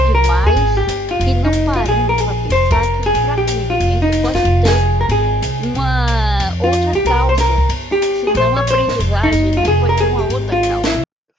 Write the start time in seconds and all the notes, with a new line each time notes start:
Already playing: C2 C5
0.15 A#4
0.24 hi-hat pedal, ride
0.43 D#2 G#4
0.55 G#1, ride
0.77 G4
0.87 G1, hi-hat pedal, ride
1.08 F4, ride
1.20 F1, ride
1.45 D#4
1.53 hi-hat pedal, ride
1.73 F4, ride
1.84 A#1, ride
1.89 G#4
2.09 A#4
2.18 G#4, hi-hat pedal, ride
2.49 F1 C5, ride
2.71 A#4, kick, ride
2.83 hi-hat pedal
3.03 G#4, ride
3.14 A#1, ride
3.38 G4
3.47 hi-hat pedal, ride
3.70 F4
3.80 F1, ride
4.02 D#4
4.12 hi-hat pedal, ride
4.24 snare
4.33 F#1 F4, snare, ride
4.45 F1, ride
4.65 G#4, snare, ride
4.77 hi-hat pedal
5.01 A#4
5.09 G#1 G#4, ride
5.42 C2, hi-hat pedal, ride
5.63 ride
5.74 C2, ride
6.08 hi-hat pedal, ride
6.40 F2, ride
6.64 F4
6.73 hi-hat pedal, ride
6.92 C#2 G4, ride
7.05 C2 A#4, ride
7.29 C5
7.38 A#4, snare, hi-hat pedal, ride
7.58 kick
7.69 G1, ride
7.92 G4
8.02 hi-hat pedal, ride
8.27 G#4
8.35 A#1 C5, ride
8.57 C#5
8.67 C5, hi-hat pedal, ride
8.87 A1, snare
8.99 F1, ride
9.23 D#4
9.32 F#1, hi-hat pedal, ride
9.53 ride
9.57 F4
9.65 F1 G#4, ride
9.89 A#4
9.97 G#4, hi-hat pedal, ride
10.18 G4
10.29 G#1, ride
10.52 F4
10.63 hi-hat pedal, ride
10.84 E4, snare, ride
10.95 C2